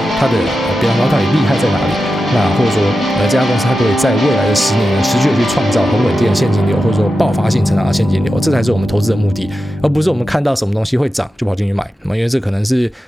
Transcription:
0.09 0.45 A2 medium
0.09 0.46 E3 medium
0.09 0.46 C4 medium
0.09 0.46 E4 medium
0.09 0.46 A4 medium
0.46 0.80 A2 medium
0.46 0.80 E3 medium
0.46 0.80 C4 medium
0.46 0.81 E4 medium
0.46 0.81 A4 medium
0.82 1.17 G2 medium
0.82 1.18 D3 medium
0.82 1.18 F3 medium
0.82 1.19 G3 medium
0.82 1.18 B3 medium
0.82 1.19 G4 medium
1.18 1.52 G2 medium
1.18 1.52 D3 medium
1.18 1.53 F3 medium
1.18 1.54 G3 medium
1.18 1.53 B3 medium
1.18 1.54 G4 medium
1.53 1.89 G2 medium
1.53 1.89 D3 medium
1.53 1.90 F3 medium
1.53 1.91 G3 medium
1.53 1.90 B3 medium
1.53 1.91 G4 medium
1.90 2.25 G2 medium
1.90 2.26 D3 medium
1.90 2.26 F3 medium
1.90 2.27 G3 medium
1.90 2.27 B3 medium
1.90 2.28 G4 medium
2.26 2.64 G2 medium
2.26 2.64 D3 medium
2.26 2.65 F3 medium
2.26 2.66 G3 medium
2.26 2.66 B3 medium
2.26 2.66 G4 medium
2.65 3.00 G2 medium
2.65 3.00 D3 medium
2.65 3.01 F3 medium
2.65 3.02 G3 medium
2.65 3.01 B3 medium
2.65 3.02 G4 medium
3.01 3.39 C3 medium
3.01 3.39 G3 medium
3.01 3.40 C4 medium
3.01 3.40 D4 medium
3.01 3.40 G4 medium
3.40 3.77 C3 medium
3.40 3.77 G3 medium
3.40 3.77 C4 medium
3.40 3.78 D4 medium
3.40 3.78 G4 medium
3.78 4.16 C3 medium
3.78 4.17 G3 medium
3.78 4.17 C4 medium
3.78 4.17 D4 medium
3.78 4.18 G4 medium
4.17 4.58 C3 medium
4.17 4.58 G3 medium
4.17 4.59 C4 medium
4.17 4.59 D4 medium
4.17 4.59 G4 medium
4.59 4.98 C3 medium
4.59 4.99 G3 medium
4.59 4.99 C4 medium
4.59 4.99 D4 medium
4.59 4.99 G4 medium
4.99 5.39 C3 medium
4.99 5.39 G3 medium
4.99 5.39 C4 medium
4.99 5.39 D4 medium
4.99 5.39 G4 medium
5.39 10.32 G2 medium
5.39 10.33 D3 medium
5.39 10.33 F3 medium
5.39 10.34 G3 medium
5.39 10.35 B3 medium
5.43 10.36 G4 medium

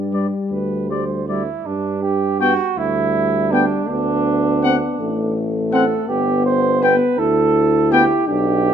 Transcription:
0.00 0.32 G2 soft
0.00 1.24 G3 soft
0.13 0.26 G3 soft
0.13 0.27 B4 soft
0.13 0.27 D5 soft
0.51 1.47 D2 soft
0.51 0.87 B4 soft
0.90 1.04 G3 soft
0.90 1.28 C5 soft
0.90 1.04 D5 soft
1.28 1.42 G3 soft
1.28 1.67 E4 soft
1.28 1.42 D5 soft
1.66 2.59 G2 soft
1.66 2.02 D4 soft
2.03 2.39 G4 medium
2.40 2.53 B3 soft
2.40 2.79 F#4 medium
2.40 2.53 G5 soft
2.77 3.70 D2 soft
2.77 3.90 G3 soft
2.77 3.53 E4 medium
3.51 3.65 B3 soft
3.51 3.88 D4 medium
3.51 3.65 G5 soft
3.89 4.81 D2 soft
3.89 5.01 B3 soft
3.89 5.33 D4 medium
4.63 4.76 C4 soft
4.63 4.76 F#5 soft
4.99 5.91 A1 soft
4.99 6.10 A3 soft
5.72 5.85 C4 soft
5.72 6.06 A4 medium
5.72 5.85 F#5 soft
6.09 7.00 G1 medium
6.09 7.20 B3 medium
6.09 6.45 G4 medium
6.46 6.84 C5 medium
6.82 6.95 B3 soft
6.82 7.20 B4 medium
6.82 6.95 G5 medium
7.18 8.10 D2 medium
7.18 8.29 E4 medium
7.18 7.93 A4 medium
7.92 8.04 B3 medium
7.92 8.27 G4 medium
7.92 8.05 G5 medium
8.27 8.74 B1 medium
8.27 8.74 D4 medium
8.27 8.74 G4 medium

